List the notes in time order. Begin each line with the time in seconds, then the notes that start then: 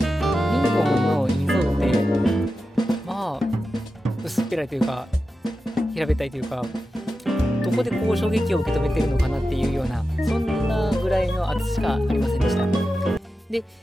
0.00 D2 D#4, snare, hi-hat pedal, ride
0.20 D#3 A3 D4 G4, ride
0.31 F2 F4, ride
0.63 A2 G3 D4 F4 A4 A#4, snare, hi-hat pedal, ride
0.85 F#4, ride
0.95 G#2 G#3 B3 D#4 F#4 A#4, ride
1.29 F#2, snare, hi-hat pedal, ride
1.47 F3 G#3 B3 C#4 D4 F4 B4, ride
1.60 C#2, ride
1.81 F3 B3 D4
1.92 G#2 G#3 C#4 D4 F4 A#4, snare, hi-hat pedal, ride
2.15 ride
2.24 F#2 G3 B3 E4 A4, snare
2.46 snare
2.57 hi-hat pedal
2.78 snare
2.89 snare
3.10 snare
3.21 hi-hat pedal
3.41 high tom
3.53 floor tom
3.74 snare
3.85 hi-hat pedal
4.05 floor tom
4.18 snare
4.38 snare
4.49 hi-hat pedal
4.81 snare
5.13 kick, hi-hat pedal
5.45 snare
5.66 snare
5.77 hi-hat pedal, high tom
6.09 kick
6.42 snare, hi-hat pedal
6.62 snare
6.74 snare
6.95 snare
7.07 snare, hi-hat pedal
7.26 G3 C4 D4, snare
7.39 A#2, kick, crash
7.62 D4
7.72 F4, snare, closed hi-hat
7.91 A#2 G3 C4 D4 F4, open hi-hat
8.02 F2 G4, open hi-hat
8.25 A4
8.36 A#4, snare, closed hi-hat
8.56 open hi-hat
8.66 A#1 G#3 D4 G4 A#4, open hi-hat
8.90 G#4
8.99 G4, snare, closed hi-hat
9.19 F4, kick, ride
9.30 F1
9.63 snare, closed hi-hat
9.74 snare
9.83 F1, snare, open hi-hat
9.94 D#2, open hi-hat
10.18 D#4
10.27 G4, snare, closed hi-hat
10.47 D#2 D#3 A3 D4 G4, open hi-hat
10.59 A#1, open hi-hat
10.64 A4
10.91 G1 C5, snare, closed hi-hat
11.12 C5, open hi-hat
11.23 G#1, open hi-hat
11.29 C#5
11.48 B4
11.55 high tom
11.60 A#4
11.77 G#4, high tom
11.87 C#2, high tom
12.10 G#4, high tom
12.21 A#4, snare
12.40 F#3 A#3 D#4 G#4 B4, kick, crash
12.51 F#2
12.57 D#5
12.73 C#5, snare, ride
13.05 F#3 A#3 D#4 G#4 C5, open hi-hat